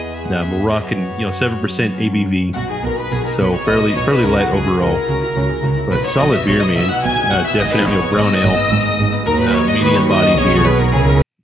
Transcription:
Already playing: E2 B3 E4 G#4 B4
0.00 D#5
0.14 E5
0.27 F#5
0.41 E5
0.70 D#5
0.79 B3 C#4 B4
0.84 F#2 B3 F#4 B4 C#5
1.94 A#3 C#4 C#5
1.98 C#4 A#4
2.55 B1 B2 F#4 F#5
2.69 D#4 G#4 G#5
2.83 B1 B2 F#4 A#4 B4 A#5
2.97 D#4 F#4 B4 B5
3.12 B1 B2 F#4 G#4 B4 G#5
3.26 D#4 A#4 A#5
3.39 B1 B2 F#4 B4 B5
3.53 D#4 F#4 C#5 C#6
3.67 B1 B2 F#4 B4 D#5 D#6
3.82 D#4 C#5
3.96 B1 B2 F#4 B4 C#5 C#6
4.09 D#4 F#4 B4 B5
4.23 C#2 C#3 F#4 A#4 A#5
4.38 E4 F#4 F#5
4.51 C#2 C#3 F#4 G#4 G#5
4.65 E4
4.79 C#2 C#3 F#4 A#4 A#5
4.94 E4
5.07 C#2 C#3 F#4
5.21 E4
5.35 C#2 C#3 F#4
5.49 E4 G#4
5.62 C#2 C#3 F#4
5.77 E4
5.91 B1 B2 F#4 B4 B5
6.05 B3 D#4 C#5 C#6
6.18 B1 B2 F#4 D#5 D#6
6.32 D#4 B4 E5 E6
6.46 B1 B2 F#4 C#5 C#6
6.60 B3 D#4 D#5 D#6
6.75 B1 B2 F#4 E5 E6
6.89 D#4 B4 F#5 F#6
7.03 B1 B2 F#4 G#5 G#6
7.18 D#4 G#4
7.30 B1 B2 F#4 F#5 F#6
7.45 D#4 B4 E5 E6
7.58 G#1 G#2 B3 D#5 D#6
7.71 B3 D#4 B4 B5
7.86 G#1 G#2 B3 G#4 C#5 C#6
8.01 D#4 B4
8.14 G#1 G#2 B3 G#4 D#5 D#6
8.24 E6
8.28 B3 D#4 D#6
8.39 G#2 B3 E6
8.43 G#1 G#2 G#4 D#6
8.54 D#4 B4 E6
8.63 D#6
8.71 G#1 G#2 B3 G#4 E6
8.79 D#6
8.84 D#4 A#4
8.98 G#1 G#2 B3 G#4
9.12 D#4 B4
9.25 D#2 F#4 A#4 A#5
9.39 D#4 B4 B5
9.54 A#4 C#5 C#6
9.68 D#5 D#6
9.81 D#2 D#3 A#4 B4 B5
9.96 D#4 C#5 C#6
10.09 A#4 D#5 D#6
10.24 D#5
10.37 B1 B2 G#4 C#5 C#6
10.52 G#3
10.64 G#4 B4 B5
10.79 D#4 A#4 A#5
10.92 C#2 C#3 E4 G#4 G#5
11.05 C#4 A#4 A#5

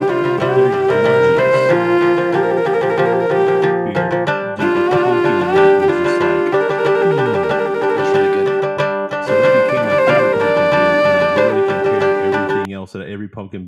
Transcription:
0.02 G4
0.08 C3 G3 F4
0.24 C3 G3
0.40 C3 G3 G4
0.72 C3 G3
0.88 C3 G3 A#4
1.04 C3 G3
1.37 C3 G3 C5
1.53 C3 G3
1.69 A#2 F3 F4
2.01 A#2 F3
2.17 A#2 F3
2.32 A#2 F3 G4
2.43 A#4
2.51 G4
2.57 A#4
2.65 A#2 F3 G4
2.74 A#4
2.81 A#2 F3 G4
2.90 A#4
2.97 A#2 F3 G4
3.05 A#4
3.13 G4
3.20 A#4
3.30 A#2 F3 G4
3.47 A#2 F3
3.62 A#2 F3
3.95 A#2 F3
4.11 A#2 F3
4.27 G3 D4
4.59 G3 D4 F4
4.75 G3 D4
4.91 G3 D4
5.24 G3 D4
5.40 G3 D4 G4
5.56 G3 D4
5.82 G4
5.88 G3 D4 F4
6.04 G3 D4
6.21 G3 D4
6.52 G3 D4 G4
6.61 A#4
6.69 G3 D4 G4
6.78 A#4
6.85 G3 D4 G4
6.95 A#4
7.02 G4
7.11 A#4
7.17 G3 D4 G4
7.26 A#4
7.33 G3 D4 G4
7.43 A#4
7.49 G3 D4 G4
7.59 A#4
7.66 G4
7.74 A#4
7.81 G3 D4 G4
7.89 A#4
7.97 G3 D4 G4
8.14 G3 D4
8.46 G3 D4
8.62 G3 D4
8.78 G3 D4
9.11 G3 D4
9.27 G3 D4 C5
9.43 G3 D4
9.68 D5
9.76 G3 D4
9.86 D5
9.91 G3 D4
9.98 C5
10.07 G3 D4 D5 F5
10.18 C5 D5
10.32 A#4
10.40 G3 D4 D5
10.56 G3 D4
10.72 G3 D4
11.04 G3 D4
11.20 G3 D4
11.36 G3 D4 C5
11.53 G4
11.68 G3 D4
11.84 G3 D4
12.00 G3 D4
12.32 G3 D4
12.49 G3 D4

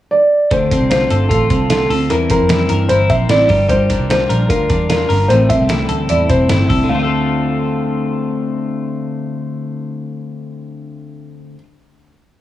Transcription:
0.11 D5
0.51 D2 D3 A3 C4 F4 A4 C5, kick, closed hi-hat
0.70 C4 F4 A4, kick, closed hi-hat
0.81 C2
0.90 D3 A3 C4 F4 A4 C5, snare, closed hi-hat
1.10 G1 A4, closed hi-hat
1.29 A1 A3 C4 F4 A4, kick, closed hi-hat
1.33 A4
1.50 C2 C4 F4 A4, kick, closed hi-hat
1.70 D3 A3 C4 F4 A4, snare, closed hi-hat
1.90 D2 C4 F4 A4, open hi-hat
2.09 E2 E3 G3 C4 E4 A#4, closed hi-hat
2.30 C4 E4 A#4, kick, closed hi-hat
2.41 F2
2.49 E3 G3 C4 E4 A#4, snare, closed hi-hat
2.69 G2 A#4, closed hi-hat
2.89 G1 G3 C4 E4 A#4 C5, closed hi-hat
3.10 A#1 C4 E4 A#4 E5, kick, closed hi-hat
3.29 A1 E3 G3 C4 E4 A#4 D5, snare, closed hi-hat
3.49 G1 G3 D4 F4 A#4, kick, open hi-hat
3.69 G3 D4 F4 A#4 C5, kick, closed hi-hat
3.90 D4 F4 A#4, kick, closed hi-hat
4.00 C2
4.10 G3 D4 F4 A#4 C5, snare, closed hi-hat
4.29 A#1 A#4, closed hi-hat
4.49 D2 G3 D4 F4 A#4, kick, closed hi-hat
4.69 E2 D4 F4 A#4, kick, closed hi-hat
4.89 G3 D4 F4 A#4, snare, closed hi-hat
5.10 G1 D4 F4 A#4, open hi-hat
5.28 A1 A2 E3 G3 C4 E4 A4 C5, closed hi-hat
5.49 G3 C4 E4 A4 E5, kick, closed hi-hat
5.61 C2
5.69 A2 E3 G3 C4 E4 A4, snare, closed hi-hat
5.89 D2 A4, closed hi-hat
6.09 E2 G3 C4 E4 A4 D5, closed hi-hat
6.29 E1 G3 C4 E4 A4 C5, kick, closed hi-hat
6.49 G1 A2 E3 G3 C4 E4 A4, snare, closed hi-hat
6.69 C2 G3 C4 E4 A4, kick, open hi-hat
6.83 D3
6.89 D2 A3 F5
6.94 C4
6.99 F4
7.04 A4

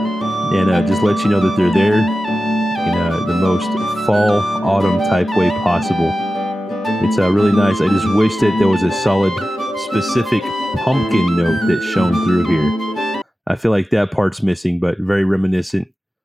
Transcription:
0.03 F#3 A3 D4 F#4 C6
0.20 D2 A2 F#3 A3 D4 F#4 D6
0.54 F#3 A3 D4 F#4
0.71 G2 D3 G3 A3 B3 D4 G5
0.91 B5
1.05 G3 A3 B3 D4 D6
1.21 G2 D3 G3 A3 B3 D4 E6
1.42 D6
1.57 G3 A3 B3 D4 B5
1.74 D2 A2 F#3 A3 D4 F#4 A5
1.91 A5
2.08 F#3 A3 D4 F#4 B5
2.24 D2 A2 F#3 A3 D4 F#4 A5
2.60 F#3 A3 D4 F#4
2.76 G2 D3 G3 A3 B3 D4 G5
2.93 B5
3.11 G3 A3 B3 D4 D6
3.27 G2 D3 G3 A3 B3 D4 E6
3.46 D6
3.61 G3 A3 B3 D4 B5
3.77 D2 A2 F#3 A3 D4 F#4 D6
3.96 E6
4.12 F#3 A3 D4 F#4 F#6
4.29 D2 A2 F#3 A3 D4 F#4 D6
4.63 F#3 A3 D4 F#4
4.80 G2 D3 G3 A3 B3 D4 B5
4.99 G5
5.16 G3 A3 B3 D4
5.28 B5
5.32 G2 D3 G3 A3 B3 D4 A5
5.50 B5
5.67 G3 A3 B3 D4 A5
5.83 G3 B3 D4 G4 G5
6.18 G3 B3 D4 G4
6.34 G3 B3 D4 G4
6.69 G3 B3 D4 G4
6.85 A2 A3 C4 E4 A4 A5
7.04 A3 C4 E4 A4 B5
7.12 C4 E4 A4
7.20 C6
7.28 C4 E4 A4
7.37 A2 A3 C4 E4 A4 E6
7.54 A3 C4 E4 A4 D6
7.62 C4 E4 A4
7.71 C6
7.79 C4 E4 A4
7.87 A2 A3 C4 E4 A4 E6
8.05 A3 C4 E4 A4 D6
8.14 C4 E4 A4
8.21 C6
8.29 C4 E4 A4
8.38 A2 A3 C4 E4 A4 B5
8.56 A3 C4 E4 A4
8.64 C4 E4 A4
8.73 A5
8.81 C4 E4 A4
8.88 C4 D4 G4 C5 A5
9.07 C4 D4 G4 C5 B5
9.14 D4 G4 C5
9.24 C6
9.32 D4 G4 C5
9.38 C4 D4 G4 E6 F#6
9.42 C5
9.58 C4 D4 G4 C5 D6
9.67 D4 G4 C5
9.74 C6
9.83 D4 G4 C5
9.90 C4 D4 G4 C5 E6
10.09 C4 D4 G4 C5 D6
10.17 D4 G4 C5
10.25 C6
10.34 D4 G4 C5
10.42 C4 D4 G4 C5 B5
10.60 C4 D4 G4 C5
10.68 D4 G4 C5
10.76 A5
10.85 D4 G4 C5
10.92 A2 A3 C4 E4 A4 C6
11.11 A3 C4 E4 A4 C6
11.20 C4 E4 A4
11.28 E6
11.36 C4 E4 A4
11.44 A2 A3 C4 E4 A4 G6
11.62 A3 C4 E4 A4 F#6
11.70 C4 E4 A4
11.86 C4 E4 A4
11.94 A2 A3 C4 E4 A4 E6
12.12 A3 C4 E4 A4 D6
12.22 C4 E4 A4
12.28 E6
12.37 C4 E4 A4
12.45 A2 A3 C4 E4 A4 C6
12.63 A3 C4 E4 A4
12.72 C4 E4 A4
12.79 C6
12.88 C4 E4 A4
12.95 C4 D4 G4 C5 A5
13.13 C4 D4 G4 C5 B5

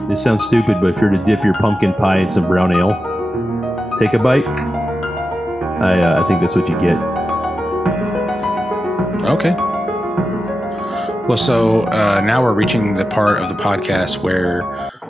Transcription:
Already playing: C2 D#4
0.10 D#5
0.25 G#5
0.39 D#6
0.54 G#5
0.68 D#5
0.82 G#4
0.96 C#2
1.10 C#4
1.25 F5
1.40 G#5
1.54 F6
1.70 G#5
1.84 C#5
2.00 G#4
2.13 D#1 D#2
2.29 A#3
2.43 D#5
2.59 F#5
2.74 D#6
2.90 F#5
3.04 A#4
3.19 F#4
3.34 A#2
3.48 A#3
3.63 D#5
3.78 F#5
3.91 D#6
4.06 F#5
4.19 A#4
4.32 F#4
4.46 D2
4.60 A#3
4.74 F5
4.88 A#4
5.03 F6
5.17 F5
5.31 A#4
5.47 F4
5.61 D#2
5.76 A#3
5.88 C#5
6.02 F#5
6.17 C#6
6.31 F#5
6.44 A#4
6.58 F#4
6.71 D#1 D#2
6.86 A#3
7.00 C#5
7.16 F#5
7.29 C#6
7.44 F#5
7.58 A#4
7.71 F#4
7.86 B1
8.01 G#3
8.15 B4
8.28 F#5
8.43 B5
8.57 F#5
8.71 G#4
8.84 F#4
8.99 B1
9.13 G#3
9.29 C#5
9.44 F5
9.58 C#6
9.74 F5
9.88 G#4
10.03 F4
10.17 B1
10.33 G#3
10.48 C#5
10.62 F5
10.78 C#6
10.93 F5
11.09 G#4
11.24 F4
11.40 A#1
11.56 A#3
11.72 C#5
11.86 F#5
12.02 C#6
12.16 F#5
12.31 A#4
12.46 F#4
12.63 B1
12.79 G#3
12.96 D#5
13.11 F#5
13.27 D#6
13.42 F#5
13.59 G#4
13.75 F#4
13.92 C#2
14.09 G#3
14.27 C#5
14.45 F5
14.61 C#6
14.78 F5

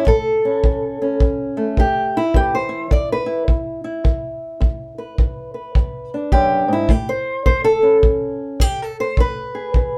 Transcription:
0.06 A2 A4, kick
0.45 C#4
0.64 E3, kick
1.02 C#4
1.20 E2, kick
1.57 A3
1.77 E3 G4, kick
2.17 E4
2.34 E2 E3 G4, kick
2.55 C5
2.69 E4
2.91 E3 D5, kick
3.12 B4
3.26 E4
3.48 E2, kick
3.84 E4
4.04 E3, kick
4.61 E2, kick
4.98 B4
5.18 E3, kick
5.54 B4
5.75 E2, kick
6.14 D4
6.32 F#2 G4, kick
6.68 G#2
6.73 E4
6.89 A2 G4, kick
7.09 C5
7.46 E3 C5, kick
7.64 A4
7.83 C#4
8.03 E2, kick
8.60 E3 G4, kick
8.82 A4
9.00 C5
9.17 E2 B4, kick
9.55 G#4
9.74 E3, kick

